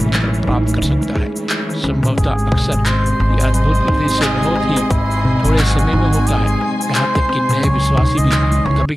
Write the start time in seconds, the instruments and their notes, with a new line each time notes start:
Already playing: string section E3 C#4
0.00 upright bass A1, shaker
0.13 steel tongue drum F#3, clap, shaker
0.34 shaker
0.47 upright bass A1, steel tongue drum D#4, darbuka tek
0.67 steel tongue drum A3, darbuka ka, shaker
0.82 upright bass C#2, shaker
1.01 steel tongue drum G#3, darbuka tek, shaker
1.15 steel tongue drum G#4, kick, darbuka ka
1.36 shaker
1.50 clap, shaker
1.69 steel tongue drum D#3, darbuka ka, shaker
1.83 upright bass C#2, steel tongue drum C#4, darbuka tek
2.03 mid tom, darbuka ka, darbuka tek, shaker
2.18 upright bass G#1, string section C3, muted trumpet G#4, synth texture C6, kick, open hi-hat, shaker
2.29 string section C4
2.38 steel tongue drum G#3, shaker
2.52 steel tongue drum G#3, kick, darbuka dum
2.61 string section D#5
2.72 upright bass G#1, open hi-hat, shaker
2.86 muted trumpet C5, clap, open hi-hat, shaker
3.06 open hi-hat, shaker
3.20 upright bass G#1, steel tongue drum C4, darbuka tek
3.27 string section G#5
3.40 open hi-hat, darbuka ka, shaker
3.54 steel tongue drum F#3, muted trumpet C5, open hi-hat, shaker
3.75 shaker
3.88 upright bass G#1, steel tongue drum D#4, kick, darbuka tek
4.08 steel tongue drum G#3, open hi-hat, shaker
4.22 muted trumpet G#4, clap, open hi-hat, shaker
4.42 steel tongue drum G#3, shaker
4.56 steel tongue drum G#3, darbuka ka, darbuka tek
4.76 open hi-hat, darbuka ka, darbuka tek, shaker
4.90 upright bass G#1, muted trumpet E4, kick, open hi-hat, darbuka tek, shaker
5.11 shaker
5.25 steel tongue drum C4, darbuka dum
5.44 upright bass G#1, open hi-hat, shaker
5.59 steel tongue drum F#3, muted trumpet F#4, clap, open hi-hat, shaker
5.79 open hi-hat, shaker
5.93 upright bass G#1, steel tongue drum D#4, darbuka tek
6.13 steel tongue drum G#3, open hi-hat, shaker
6.27 muted trumpet G#4, open hi-hat, shaker
6.46 steel tongue drum G#3, darbuka tek, shaker
6.61 steel tongue drum G#3, darbuka ka
6.81 open hi-hat, shaker
6.95 muted trumpet C5, clap, open hi-hat, shaker
7.15 kick, darbuka ka, shaker
7.29 steel tongue drum C4, darbuka tek
7.49 mid tom, open hi-hat, darbuka ka, darbuka tek, shaker
7.63 upright bass C#2, string section E3, steel tongue drum F#3, muted trumpet C#5, kick, open hi-hat, shaker
7.76 string section C#4
7.84 shaker
7.97 steel tongue drum D#4, kick, darbuka dum
8.17 upright bass C#2, steel tongue drum G#3, muted trumpet D#5, open hi-hat, shaker
8.32 clap, open hi-hat, shaker
8.52 steel tongue drum G#3, open hi-hat, shaker
8.65 upright bass C#2, steel tongue drum E3, muted trumpet C#5, darbuka tek